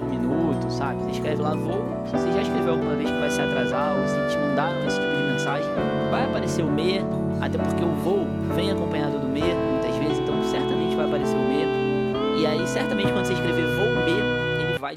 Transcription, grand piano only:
Already playing: B1 B2 F#3 B3 E4 F#4 A4
0.31 F#3 B3 E4 F#4
1.00 A3 F#4
1.22 A4
1.45 D4 B4
1.68 F#4 D5
1.92 E5
2.14 E2 E3 B3 D4 E4 G4
3.04 B3 D4 E4 G4
3.95 B3 D4 E4 A4
4.86 B3 D4 E4 G4
5.77 F#1 F#2 A3 D4 E4 F#4
6.68 A3 D4 E4 F#4
7.58 A3 D4 E4 F#4
8.49 A3 D4 E4 A4
9.41 A1 A2 A3 C4 E4 A4
10.31 A3 C4 E4 A4
11.22 A3 C4 E4 A4
12.13 A3 C4 E4 A4
13.04 B1 B2 B3 D#4 F#4 B4
13.95 B3 D#4 F#4 B4

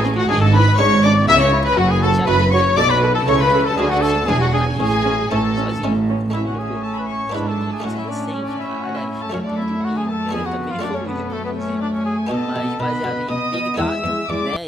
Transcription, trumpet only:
0.17 F#4
0.29 G#4
0.41 A4
0.54 B4
0.79 C#5
1.05 D5
1.29 E5
1.41 C#5
1.66 B4
1.78 F#4
1.91 G#4
2.03 A4
2.29 B4
2.53 C#5
2.78 D5
2.91 B4
3.15 A4
3.28 C#5
3.42 B4
3.65 A4
3.77 G#4
3.90 F#4
4.02 A4
4.28 G#4
4.41 F#4
4.53 G#4
4.80 G#4
5.31 A4
6.33 E4
6.46 F#4
6.59 G#4
6.85 A4
6.99 B4
7.09 C#5
7.34 B4
7.48 A4
7.73 G#4
7.85 F#4
7.98 E4
8.10 D4
8.34 C#4
8.48 D4
8.59 E4
8.83 F#4
8.97 E4
9.22 A4
9.33 C#4
9.47 D4
9.58 E4
9.85 F#4
9.98 G#4
10.10 A4
10.34 G#4
10.46 F#4
10.71 F4
10.83 D4
10.95 C#4
11.07 B3
11.33 A3
11.45 B3
11.57 C#4
11.82 D4
11.93 C#4
12.06 G#4
12.33 A4
12.80 B4
13.30 D#5
13.78 E5
14.29 D5

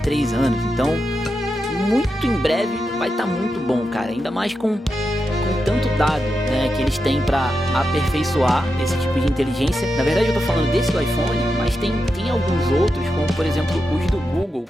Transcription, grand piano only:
0.03 A#3
0.45 A#3
0.86 A#3
1.27 A#3
2.48 A#3
2.87 A#3
3.28 A#3
3.69 A#3
4.88 G#3
5.29 G#3
5.68 G#3
6.48 G#3
6.89 G#3
7.29 F3
7.69 C4
8.09 F4
8.50 C4
8.90 F4
9.30 C4
9.70 A#3
10.09 A#3
10.47 A#3
10.89 A#3
11.29 A#3
11.69 A#3
12.08 F3
12.49 C4
12.88 F3
13.30 C4
13.70 F3
14.09 C4

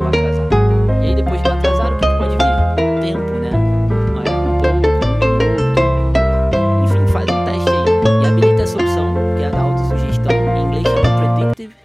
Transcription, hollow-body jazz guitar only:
Already playing: C5
0.13 A#4
0.52 G#4
1.45 C5
1.65 C#5
2.03 D#5
2.40 F5
2.78 A#4
4.27 D5
4.64 C5
4.84 A4
5.02 D5
5.22 C5
5.40 A#4
5.58 A4
5.77 C5
6.15 E5
6.53 C5
7.28 D5
7.67 C5
7.87 A4
8.05 C#5
8.24 C5
8.42 A4
8.79 F4
10.30 A#4
10.86 C5
10.96 C#5
11.04 D5

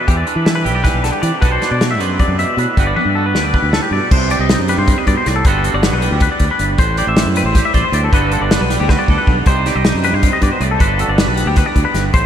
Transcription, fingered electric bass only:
0.08 E2
0.36 E3
0.65 B1
0.94 B1
1.23 E3
1.42 B1
1.71 B2
1.99 F#2
2.28 F#2
2.57 B2
2.77 G1
3.05 G2
3.34 D2
3.62 D2
3.91 G2
4.11 C2
4.39 C2
4.59 F#2
4.78 G2
5.07 G2
5.26 C2
5.45 G1
5.74 G1
5.92 B1
6.11 D2
6.40 D2
6.59 G1
6.78 A1
7.07 A1
7.26 F#2
7.44 A1
7.74 A1
7.92 D2
8.13 G1
8.41 G1
8.61 B1
8.80 D2
9.08 D2
9.27 B1
9.46 C2
9.75 C2
9.94 F#2
10.13 G2
10.42 G2
10.60 C2
10.80 G1
11.08 G1
11.27 B1
11.46 D2
11.76 D2
11.94 G1
12.14 A1

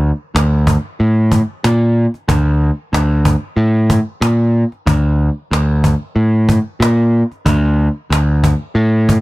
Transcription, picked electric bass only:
Already playing: D2
0.35 D2
1.00 A2
1.64 A#2
2.28 D2
2.93 D2
3.57 A2
4.21 A#2
4.86 D2
5.51 D2
6.16 A2
6.80 A#2
7.46 D2
8.10 D2
8.75 A2

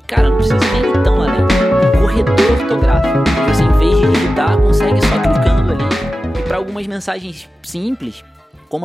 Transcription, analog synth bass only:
0.17 F#1
0.39 F#1
0.72 F#1
0.94 F#2
1.16 F#1
1.38 F#2
1.49 F#1
1.71 B1
1.94 C#2
2.15 C#2
2.49 C#2
2.71 C#3
2.93 C#2
3.15 C#3
3.26 C#2
3.48 G#1
3.92 G#1
4.25 G#1
4.47 G#2
4.69 G#1
4.91 G#2
5.02 G#1
5.24 F#1
5.47 E1
5.68 E1
6.02 E1
6.24 E2
6.46 E1
6.68 E2
6.79 E1
7.01 F#1

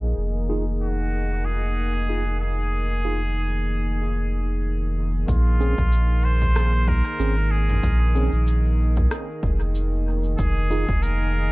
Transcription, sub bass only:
Already playing: A#1
0.17 F1
5.28 A#1
5.78 A#1
7.19 G#1
7.83 A#1
8.33 A#1
9.43 F1
10.39 F1
10.88 F1

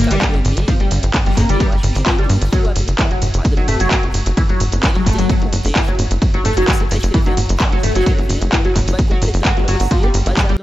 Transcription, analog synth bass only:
0.11 G1
0.34 G1
0.45 G1
0.57 G1
0.80 G1
0.91 G1
1.03 G1
1.26 G1
1.37 G1
1.49 G1
1.72 G1
1.83 G1
1.95 G1
2.18 G1
2.29 G2
2.42 G1
2.65 F#1
2.76 F#1
2.88 F#1
3.11 F#1
3.22 F#1
3.34 F#1
3.57 F#1
3.68 F#1
3.80 F#1
4.03 F#1
4.14 F#1
4.26 F#1
4.49 F#1
4.60 F#1
4.72 F#1
4.95 F#1
5.06 F#1
5.18 F#1
5.42 F#1
5.53 F#1
5.65 F#1
5.88 F#1
5.99 F#1
6.11 F#1
6.34 F#1
6.45 F#1
6.57 F#1
6.80 F#1
6.91 F#1
7.03 F#1
7.26 F#1
7.37 F#1
7.49 F#1
7.72 F#1
7.83 F#1
7.95 F#1
8.18 F#1
8.29 F#1
8.41 F#1
8.65 F#1
8.76 F#1
8.88 F#1
9.11 F#1
9.22 F#1
9.34 F#1
9.57 G1
9.68 G1
9.80 G1
10.03 G1
10.14 G1
10.26 G1
10.49 G1

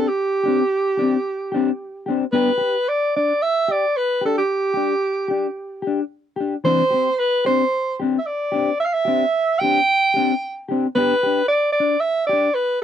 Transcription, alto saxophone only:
0.08 G4
2.32 B4
2.89 D5
3.16 D5
3.42 E5
3.71 D5
3.97 B4
4.25 A4
4.38 G4
6.65 C5
7.20 B4
7.46 C5
8.18 E5
8.26 D5
8.80 E5
8.85 F5
8.93 E5
9.59 G5
10.95 B4
11.48 D5
11.72 D5
12.00 E5
12.27 D5
12.55 B4

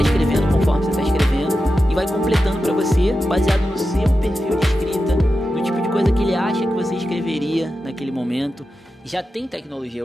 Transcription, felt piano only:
Already playing: G3 A#3 F4 A4
0.34 G3 A#3 F4 A4
0.61 G3 D#4 F4
0.66 A4
1.47 G3 D#4 F4 A4
2.63 G3 D#4 F4 A4
2.90 G3 D#4 F4 A4
3.76 G3 D#4 F4 A4
4.49 G3 D#4 F4 A4
4.62 G3 D#4 F4 A4
5.17 G3 A#3
5.21 F4 A4
6.03 G3 A#3 F4
6.09 A4

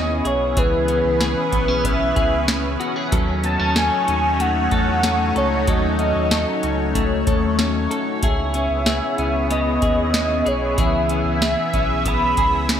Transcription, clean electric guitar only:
Already playing: B3 C#4 G#4
0.25 G#4
0.57 E3 G#4
0.89 C#4
1.21 G#4
1.52 B3
1.68 C#4
1.84 B3
2.16 G#4
2.48 C#4
2.80 F#4
2.96 G#4
3.12 F#3 A4
3.44 B3
3.59 C#4
3.76 A4
4.08 C#4
4.40 A3
4.72 A4
5.04 C#4
5.36 A4
5.67 F#3 A4
5.99 C#4
6.31 A4
6.63 C#4
6.95 A3
7.27 A4
7.59 C#4
7.91 A4
8.23 G#4
8.55 C#4
8.87 G#4
9.19 C#4
9.50 B3
9.82 G#4
10.14 C#4
10.46 G#4
10.78 E3 G#4
11.10 C#4
11.42 G#4
11.74 C#4
12.06 B3
12.38 G#4
12.70 C#4

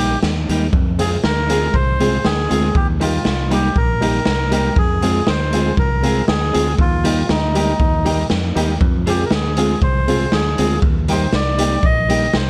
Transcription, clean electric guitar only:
0.00 G3 A#3 D#4 G4
0.49 G3 A#3 D#4 G4
1.00 G#3 C4 F4 G#4
1.50 G#3 C4 F4 G#4
2.00 G#3 C4 F4 G#4
2.24 muted clean electric guitar stroke
2.50 G#3 C4 F4 G#4
3.00 G3 A#3 D#4 G4
3.51 G3 A#3 D#4 G4
4.02 G3 A#3 D#4 G4
4.26 muted clean electric guitar stroke
4.52 G3 A#3 D#4 G4
5.03 G#3 C4 F4 G#4
5.53 G#3 C4 F4 G#4
6.04 G#3 C4 F4 G#4
6.53 G#3 C4 F4 G#4
7.04 G3 A#3 D#4 G4
7.55 G3 A#3 D#4 G4
8.05 G3 A#3 D#4 G4
8.30 muted clean electric guitar stroke
8.56 G3 A#3 D#4 G4
9.06 G#3 C4 F4 G#4
9.57 G#3 C4 F4 G#4
10.08 G#3 C4 F4 G#4
10.32 muted clean electric guitar stroke
10.58 G#3 C4 F4 G#4
11.08 G3 A#3 D#4 G4
11.58 G3 A#3 D#4 G4
12.09 G3 A#3 D#4 G4
12.33 muted clean electric guitar stroke

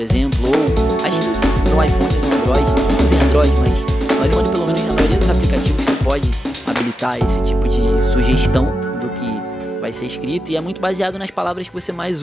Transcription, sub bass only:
0.10 F#1
0.77 B1
1.34 F#1
1.43 F#1
1.66 B1
1.88 F#1
2.55 B1
2.77 F#1
2.99 C#2
3.66 F#1
4.32 B1
4.89 F#1
4.99 F#1
5.21 B1
7.21 F#1

